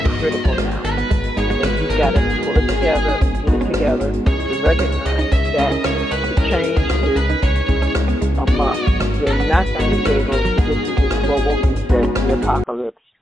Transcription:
<<
  \new Staff \with { instrumentName = "Lead electric guitar" } { \time 4/4 \key gis \minor \tempo 4 = 114 dis''4 r8 b'4 cis''8 b'8 ais'8 | gis'2 r2 | cis''4. dis''8 e''8 dis''8 cis''8 b'8 | ais'8. gis'8. b'8 cis''4 r4 |
dis''4 r8 b'4 cis''8 b'8 ais'8 | gis'2 r2 | }
  \new Staff \with { instrumentName = "Synth keys" } { \time 4/4 \key gis \minor << { r1 | r1 | r1 | r1 |
r1 | r2 r8 b''8 gis''8 fis''8 | } \\ { <gis b dis' fis'>4. r4 <gis b dis' gis'>4 r8 | <gis b dis' fis'>4. r4 <gis b dis' fis'>4 r8 | <gis cis' e' gis'>4. r4 <gis cis' e' ais'>4 r8 | <gis cis' e' gis'>4. r4 <gis cis' e' gis'>4 r8 |
<gis b dis' fis'>4. r4 <gis b dis' fis'>4 r8 | <gis b dis' fis'>4. r4 <gis b dis' fis'>4 r8 | } >> }
  \new Staff \with { instrumentName = "Clean electric guitar" } { \time 4/4 \key gis \minor gis16 r8 fis16 gis16 r8 b16 gis16 r8 gis16 gis16 r8 fis16 | gis16 r8 b16 r16 cis'16 r16 dis'16 cis'16 r8 cis'16 r16 b16 gis16 r16 | cis'16 r8 b16 cis'16 r8 dis'16 cis'16 r8 cis'16 cis'16 r8 b16 | cis'16 r8 b16 r16 cis'16 r16 dis'16 cis'16 r8 cis'16 r16 b16 gis16 r16 |
gis16 r8 fis16 gis16 r8 b16 gis16 r8 gis16 gis16 r8 fis16 | gis16 r8 b16 r16 cis'16 r16 dis'16 cis'16 r8 cis'16 r16 b16 gis16 r16 | }
  \new Staff \with { instrumentName = "Analog synth bass" } { \clef bass \time 4/4 \key gis \minor gis,,8 r16 gis,,16 gis,,8 gis,,8 gis,,8 gis,,8 gis,,8 gis,,8 | gis,,8 r16 gis,,16 gis,,8 gis,,8 gis,,8 gis,,8 gis,,8 gis,,8 | cis,8 r16 cis,16 cis,8 cis,8 cis,8 cis,8 cis,8 cis,8 | cis,8 r16 cis,16 cis,8 cis,8 cis,8 cis,8 cis,8 cis,8 |
gis,,8 r16 gis,,16 gis,,8 gis,,8 gis,,8 gis,,8 gis,,8 gis,,8 | gis,,8 r16 gis,,16 gis,,8 gis,,8 gis,,8 gis,,8 gis,,8 gis,,8 | }
  \new DrumStaff \with { instrumentName = "Drums" } \drummode { \time 4/4 <cymc bd>16 hh16 hh16 <hh bd>16 <hh ss>16 hh16 hh16 hh16 <hh bd>16 hh16 hh16 hh16 <hh ss>16 hh16 hh16 hh16 | <hh bd>16 hh16 hh16 <hh bd>16 <hh ss>16 hh16 hh16 hh16 <hh bd>16 hh16 <hh bd>16 hh16 <hh ss>16 hh16 hh16 hh16 | <hh bd>16 hh16 hh16 <hh bd>16 <hh ss>16 hh16 hh16 hh16 <hh bd>16 hh16 hh16 hh16 <hh ss>16 hh16 hh16 hh16 | <hh bd>16 hh16 hh16 <hh bd>16 <hh ss>16 hh16 hh16 hh16 <hh bd>16 hh16 <hh bd>16 hh16 <hh ss>16 hh16 hh16 hh16 |
<hh bd>16 hh16 hh16 <hh bd>16 <hh ss>16 hh16 hh16 hh16 <hh bd>16 hh16 hh16 hh16 <hh ss>16 hh16 hh16 hh16 | <hh bd>16 hh16 hh16 <hh bd>16 <hh ss>16 hh16 hh16 hh16 <hh bd>16 hh16 <hh bd>16 hh16 <hh ss>16 hh16 hh16 hh16 | }
>>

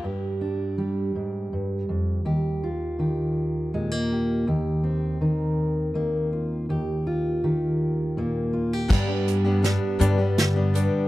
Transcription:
<<
  \new Staff \with { instrumentName = "Steel-string acoustic guitar" } { \time 6/8 \key g \phrygian \tempo 4. = 54 r2. | r2. | r2. | r2. |
<g, d g b d' g'>16 <g b d' g'>8 <g b d' g'>16 <g b d' g'>8 <g, d g b d' g'>16 <g b d' g'>8 <g b d' g'>16 <g b d' g'>8 | }
  \new Staff \with { instrumentName = "Steel-string acoustic guitar" } { \time 6/8 \key g \phrygian << { g'8 d'8 g'2 | g'8 f'8 g'4 aes16 bes16 g'8 | g'8 c'8 bes'4 bes8 f'8 | g'8 f'8 g'4 bes8 f'16 g'16 |
<g b b'>4. b'4 b'8 | } \\ { g,4 g8 aes,8 g,8 f,8 | ees,4 ees4 bes,4 | ees,4 ees4 ees,4 | ees,4 ees4 bes,4 |
g,4 g4 d4 | } >> }
  \new Staff \with { instrumentName = "Upright bass" } { \clef bass \time 6/8 \key g \phrygian r2. | r2. | r2. | r2. |
g,4. g,4. | }
  \new DrumStaff \with { instrumentName = "Drums" } \drummode { \time 6/8 r4. r4. | r4. r4. | r4. r4. | r4. r4. |
<cymc bd sn>8 hh8 <hh sn>8 hh8 <hh sn>8 hh8 | }
>>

